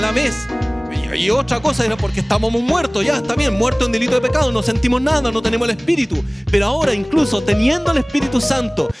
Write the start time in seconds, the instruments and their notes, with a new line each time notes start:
Already playing: upright bass A#1, grand piano A#3 B3 D#4 G#4, muted trumpet G#4
0.16 high conga, maracas
0.27 closed hi-hat, low conga, maracas
0.49 grand piano A#3 B3 D#4 F#4, muted upright bass stroke, closed hi-hat, maracas
0.61 upright bass D#2, kick, closed hi-hat, high conga, maracas
0.85 maracas
0.95 kick, closed hi-hat, low conga, maracas
1.19 high conga, maracas
1.29 upright bass B1, snare, closed hi-hat, maracas
1.53 snare, maracas
1.65 upright bass B1, snare, closed hi-hat, low conga, maracas
1.88 snare, high conga, maracas
1.99 upright bass C2, kick, closed hi-hat, crash, maracas
2.20 maracas
2.33 kick, closed hi-hat, high conga, maracas
2.56 muted upright bass stroke, closed hi-hat, maracas
2.68 upright bass D2, grand piano G4, snare, closed hi-hat, maracas
2.90 high conga, maracas
3.03 grand piano A#3 D4 D#4 A#4, closed hi-hat, low conga, maracas
3.25 muted upright bass stroke, closed hi-hat, maracas
3.37 upright bass A#1, grand piano D5, kick, closed hi-hat, high conga, maracas
3.60 maracas
3.71 grand piano C5, kick, closed hi-hat, low conga, maracas
3.94 muted upright bass stroke, high conga, maracas
4.06 upright bass C2, grand piano A#4, snare, closed hi-hat, maracas
4.28 grand piano C5, kick, maracas
4.41 upright bass B1, kick, closed hi-hat, low conga, maracas
4.62 grand piano A#4, closed hi-hat, high conga, maracas
4.76 upright bass C2, kick, closed hi-hat, maracas
4.98 maracas
5.09 grand piano C3 A#3 D4, kick, closed hi-hat, high conga, maracas
5.32 muted upright bass stroke, closed hi-hat, maracas
5.44 upright bass D2, snare, closed hi-hat, maracas
5.68 high conga, maracas
5.79 closed hi-hat, low conga, maracas
6.01 muted upright bass stroke, closed hi-hat, maracas
6.13 upright bass C2, kick, closed hi-hat, high conga, maracas
6.37 maracas
6.47 upright bass A#1, kick, closed hi-hat, low conga, maracas
6.71 high conga, maracas
6.82 upright bass G1, grand piano G4, snare, closed hi-hat, maracas
7.05 maracas
7.16 upright bass G#1, grand piano F#3 B3 A#4 B4, snare, closed hi-hat, low conga, maracas
7.39 closed hi-hat, high conga, maracas
7.50 grand piano D#5, kick, closed hi-hat, maracas
7.73 maracas
7.85 grand piano C#5, kick, closed hi-hat, high conga, maracas
8.08 muted upright bass stroke, closed hi-hat, maracas
8.19 upright bass G#1, grand piano F#3 A#3 B3 B4, snare, closed hi-hat, maracas
8.42 grand piano D#5, high conga, maracas
8.56 closed hi-hat, low conga, maracas
8.77 grand piano A#4, muted upright bass stroke, closed hi-hat, maracas